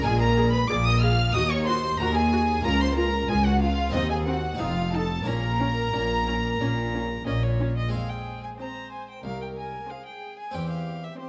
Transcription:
0.01 G#3 D4 F4 G#4 G#5
0.05 A#1 A#2
0.19 A#4 A#5
0.37 G#4
0.52 B4 B5
0.68 A#1 A#2 G#4 D5 D6
0.84 D#5 D#6
1.00 G#4 F5 F6
1.30 A#3 D#4 F#4 D#6
1.34 D#2 F#4 D#5 D#6
1.51 C#5 C#6
1.66 F#4 C5 C6
1.98 D#2 F#4 A#4 A#5
2.15 G#4 G#5
2.32 F#4
2.60 C#2 A#3 F4 A#5
2.65 C#2 A#4 A#5
2.80 C5 C6
2.96 F4 A#4 A#5
3.29 C#2 F4 G#4 G#5
3.46 F#4 F#5
3.60 F4 F5
3.90 C4 D#4 F#4 D#5
3.94 D#2 C4 D#4 D#5
4.09 G#4 G#5
4.24 C4 F#4 F#5
4.55 C4 D#4 A4 F5
4.59 F1 F2 D#4 F4 F5
4.92 D#4 A4 A5
5.22 A#1 A#2 A#3 C#4 A#4 A#5
5.27 A#2 A#5
5.60 C#4
5.93 A#1 A#2 C#4
6.27 C#4
6.60 A#1 A#2 C#4
6.95 C#4
7.26 A#1 A#2 C#4 D#5
7.44 C#5
7.59 C#4
7.77 D#5
7.88 F2 G#3 C4 G#4 C5
7.93 F2 F5
8.09 G5
8.43 G#5
8.58 C4 G#4 C5 A#5
8.92 G#5
9.10 G5
9.23 C2 A#4 F5
9.42 G5
9.58 G#5
9.86 C4 G#4 F5
10.06 G5
10.39 G#5
10.51 E2 C4 G4 C5 G5
10.70 F5
11.04 E5
11.18 C4 G4 C5

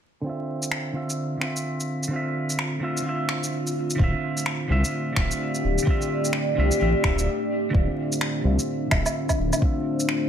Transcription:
0.21 D3 A3 C4
0.26 F4 E5
0.62 D4, shaker
0.71 finger snap
0.78 F4
0.93 D3 C4 F4 C5
0.97 E5
1.10 shaker
1.37 D3 C4
1.41 F4 E5, finger snap
1.56 shaker
1.75 E5
1.80 shaker
2.03 shaker
2.08 D3 C4
2.13 F4 E5
2.50 shaker
2.59 finger snap
2.80 D3 C4 F4
2.84 E5
2.97 shaker
3.01 D3 C4
3.06 F4 E5
3.29 finger snap
3.44 shaker
3.67 shaker
3.90 G4, shaker
3.96 D3 C4, kick
4.00 D1 F4
4.04 E5
4.37 shaker
4.41 D5
4.46 finger snap
4.68 C2 D3 C4 F4
4.72 E5
4.85 shaker
5.13 D3 C4, finger snap
5.17 D1 F4 E5, kick
5.31 shaker
5.55 shaker
5.64 D1
5.78 shaker
5.83 D3 C4
5.87 F4 E5, kick
6.02 shaker
6.25 shaker
6.33 finger snap
6.55 C2 D3 C4 F4
6.60 E5
6.71 shaker
6.78 A1 D3 C4 F4
6.82 E5
7.03 D1 D3 C4 F4, finger snap, kick
7.07 E5
7.19 shaker
7.70 D3 C4
7.74 D1 F4 E5, kick
8.06 F4
8.12 C5, shaker
8.21 finger snap
8.43 C2 D3 C4 F4 E5
8.59 shaker
8.66 E5
8.87 D3 C4
8.91 D1 F4, finger snap, kick, low woodblock
8.96 E5
9.06 low woodblock, shaker
9.29 kick, low woodblock, shaker
9.39 D1
9.53 low woodblock, shaker
9.57 D3 C4
9.62 F4 E5, kick
10.00 shaker
10.09 finger snap

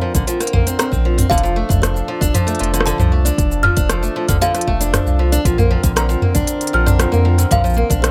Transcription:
Already playing: D3 C4 A#4
0.01 F3
0.15 A#1 D3, kick, closed hi-hat, cabasa
0.27 F3, closed hi-hat, cabasa
0.40 A#3, cross-stick, closed hi-hat, cabasa
0.47 closed hi-hat
0.53 A#1 A#3, kick, mid tom
0.67 C4, closed hi-hat, cabasa
0.79 C4 A#5, cross-stick, closed hi-hat, cabasa
0.92 A#1 C4, kick, cabasa
1.05 F3
1.18 C4, closed hi-hat, mid tom, cabasa
1.30 F1 D3 F3 D4 A4 F5, kick, cabasa
1.38 closed hi-hat
1.43 F3, cabasa
1.56 A3
1.69 F1 D4, kick, closed hi-hat, mid tom, cabasa
1.82 C5, cross-stick, closed hi-hat, cabasa
1.96 cabasa
2.08 F3
2.21 F1 D4, kick, closed hi-hat, cabasa
2.34 F3, closed hi-hat, mid tom, cabasa
2.47 A3, closed hi-hat, cabasa
2.55 closed hi-hat
2.59 F1 F3, closed hi-hat
2.63 closed hi-hat
2.74 D3, cross-stick, closed hi-hat, cabasa
2.81 cross-stick
2.86 D3 A5, closed hi-hat, cabasa
2.99 C2 F3, mid tom, cabasa
3.12 A3
3.25 D4, closed hi-hat, cabasa
3.38 F1, kick, closed hi-hat, cabasa
3.52 cabasa
3.63 F3 F6, mid tom
3.77 F1 D4, kick, closed hi-hat, cabasa
3.89 F3, cross-stick, closed hi-hat, cabasa
4.03 A3, cabasa
4.16 F3
4.29 F1 D3, kick, closed hi-hat, mid tom, cabasa
4.41 D3 F5, closed hi-hat, cabasa
4.55 F3, cross-stick, closed hi-hat, cabasa
4.61 closed hi-hat
4.67 F1 A3, kick
4.81 D4, closed hi-hat, cabasa
4.94 C5, cross-stick, closed hi-hat, mid tom, cabasa
5.07 C2, cabasa
5.19 F3
5.32 D4, closed hi-hat, cabasa
5.44 A#1 D3 F3 C4 A#4, kick, closed hi-hat, cabasa
5.58 A#3, mid tom, cabasa
5.71 F3
5.83 A#1 D3, kick, closed hi-hat, cabasa
5.96 D3 A#5, cross-stick, closed hi-hat, cabasa
6.09 F3, cabasa
6.22 A#3, mid tom
6.35 A#1 D4, kick, closed hi-hat, cabasa
6.47 closed hi-hat, cabasa
6.61 closed hi-hat, cabasa
6.67 closed hi-hat
6.73 A#1 F3 F6
6.86 D4, cross-stick, mid tom, cabasa
6.99 F3, cross-stick, closed hi-hat, cabasa
7.12 F2 A#3, cabasa
7.25 F3
7.38 D3, closed hi-hat, cabasa
7.51 A#1 D3 F5, kick, closed hi-hat, mid tom, cabasa
7.64 F3, cabasa
7.69 cabasa
7.74 A#3, cabasa
7.78 closed hi-hat
7.90 A#1 D4, kick, closed hi-hat, cabasa
8.02 C5, cross-stick, closed hi-hat, cabasa

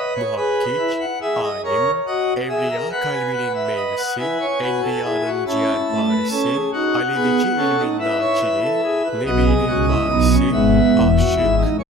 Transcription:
Already playing: B4 D#5
0.16 C#5
0.37 G#4 B4
0.79 E4
1.01 F#5
1.22 G#4 E5
1.43 D#5
1.65 A#4 C#5
2.07 F#4 D#5
2.49 G#4 E5
2.71 A#4
2.92 B4 F#5
3.13 G#5
3.34 F#5
3.55 E5
3.76 D#5
3.98 F#5
4.19 E4 B4 G#5
4.40 C#5
4.62 F#4 B4
4.83 A4
5.04 E4 G#4
5.25 F#4
5.46 C#4 E4 A5
5.89 A3
6.09 B4
6.30 C#4 A4
6.52 G#4
6.73 D#4 F#4 F#5
7.15 B3 G#4
7.57 C#4 A4
7.79 D#4
7.99 E4 B4 E5
8.20 C#5
8.41 B4
8.63 A4
8.84 G#4
9.04 B4
9.26 B1 B2 F#4 D#5
9.46 G#4
9.68 C#2 C#3 F#4
9.89 E4
10.10 B1 B2 D#4
10.31 C#4
10.53 G#1 G#2 B3 E5
10.95 E1 E2
11.16 F#4
11.37 G#1 G#2 E4
11.58 D#4
11.80 A#1 A#2 C#4 C#5

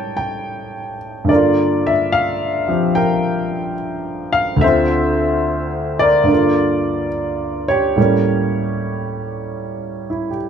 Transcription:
Already playing: A2 G3 A#3 C#4 C#5 G5 A5
0.17 G5
1.24 G2 D3
1.29 A#3 A#4 D5
1.35 F4
1.87 E5
2.12 F5
2.68 F3 C4 G4
2.95 A#4 G5
4.33 F5
4.56 D2
4.61 D3 C4 C5 E5
4.68 F4
5.99 A#4 D5
6.24 G2 D3
6.30 A#3 F4
7.68 G4 C#5
7.96 A2 G3 A#3
8.01 C#4
10.10 E4
10.30 G4

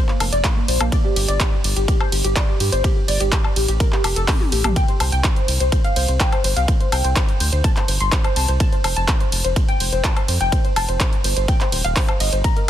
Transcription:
0.09 A#3, clap
0.20 F1 A#3, open hi-hat, ride, high woodblock
0.32 F1 D5, closed hi-hat
0.44 A#3, kick, clap, closed hi-hat, ride
0.57 A#3
0.68 A#1 C5, open hi-hat, ride
0.80 A#1 A#3, closed hi-hat, high woodblock
0.92 D5, kick, closed hi-hat, ride
1.04 G4
1.16 G1 G4, open hi-hat, ride
1.28 G1 D5, closed hi-hat
1.40 G4, kick, clap, closed hi-hat, ride
1.52 G4
1.64 G1, open hi-hat, ride
1.76 G1 G4, closed hi-hat
1.88 G4, kick, closed hi-hat, ride
2.00 C5, high woodblock
2.12 G1 G4, open hi-hat, ride
2.24 G1 G4, closed hi-hat
2.36 D5, kick, clap, closed hi-hat, ride
2.48 G4
2.60 G2 G4, open hi-hat, ride
2.72 G1 C5, closed hi-hat
2.84 G4, kick, closed hi-hat, ride
2.96 G4
3.08 G1 D5, open hi-hat, ride
3.20 G1 G4, closed hi-hat
3.32 G4, kick, clap, closed hi-hat, ride
3.44 high woodblock
3.56 A1 G4, open hi-hat, ride
3.68 A1 G4, closed hi-hat
3.80 A#4, kick, closed hi-hat, ride
3.92 G4, clap
4.04 F1 G4, open hi-hat, ride, high woodblock
4.16 F1 A4, closed hi-hat
4.28 G4, kick, clap, open hi-hat, high tom, ride
4.40 G4, high tom
4.52 A1 G4, open hi-hat, ride
4.64 A1 G4, closed hi-hat, mid tom, high woodblock
4.76 G5, kick, closed hi-hat, ride
4.88 C5, closed hi-hat
5.00 C2 C5, open hi-hat, ride, high woodblock
5.12 C2 G5, closed hi-hat
5.24 C5, kick, clap, closed hi-hat, ride
5.36 C5, closed hi-hat
5.48 C2, open hi-hat, ride
5.60 C2 C5, closed hi-hat
5.72 C5, kick, closed hi-hat, ride
5.84 F5, closed hi-hat
5.96 C2 C5, open hi-hat, ride
6.08 C2 C5, closed hi-hat
6.20 G5, kick, clap, closed hi-hat, ride
6.32 C5, closed hi-hat, high woodblock
6.44 G1 C5, open hi-hat, ride
6.57 C2 F5, closed hi-hat
6.68 C5, kick, closed hi-hat, ride
6.80 C5, closed hi-hat
6.92 C2 G5, open hi-hat, ride, high woodblock
7.04 C2 C5, closed hi-hat
7.16 C5, kick, clap, closed hi-hat, ride
7.29 closed hi-hat
7.40 D2 C5, open hi-hat, ride
7.52 D2 C5, closed hi-hat
7.64 A5, kick, closed hi-hat, ride
7.76 C5, clap, closed hi-hat
7.88 G1 C5, open hi-hat, ride
8.00 G1 C6, closed hi-hat
8.12 C5, kick, clap, closed hi-hat, ride
8.24 C5, closed hi-hat, high woodblock
8.36 C2 A5, open hi-hat, ride
8.48 C2 C5, closed hi-hat
8.60 A5, kick, closed hi-hat, ride
8.72 C5, closed hi-hat
8.84 F1 C5, open hi-hat, ride, high woodblock
8.96 F1 A5, closed hi-hat
9.08 C5, kick, clap, closed hi-hat, ride
9.20 C5, closed hi-hat
9.32 F1, open hi-hat, ride
9.44 F1 C5, closed hi-hat
9.56 C5, kick, closed hi-hat, ride
9.68 G5, closed hi-hat
9.80 F1 C5, open hi-hat, ride
9.92 F1 C5, closed hi-hat
10.04 A5, kick, clap, closed hi-hat, ride
10.17 C5, closed hi-hat, high woodblock
10.28 F2 C5, open hi-hat, ride
10.41 F1 G5, closed hi-hat
10.52 C5, kick, closed hi-hat, ride
10.65 C5, closed hi-hat
10.76 F1 A5, open hi-hat, ride, high woodblock
10.89 F1 C5, closed hi-hat
11.00 kick, clap, closed hi-hat, ride
11.13 closed hi-hat
11.24 G1 C5, open hi-hat, ride
11.37 G1 C5, closed hi-hat
11.48 G5, kick, closed hi-hat, ride
11.61 C5, clap, closed hi-hat
11.72 D#1 C5, open hi-hat, ride
11.84 D#1 F5, closed hi-hat
11.96 C5, kick, clap, open hi-hat, ride
12.08 C5, closed hi-hat, high woodblock
12.20 G1 D#5, open hi-hat, ride
12.32 G1 C5, closed hi-hat
12.44 A#5, kick, closed hi-hat, ride
12.56 A#4, closed hi-hat

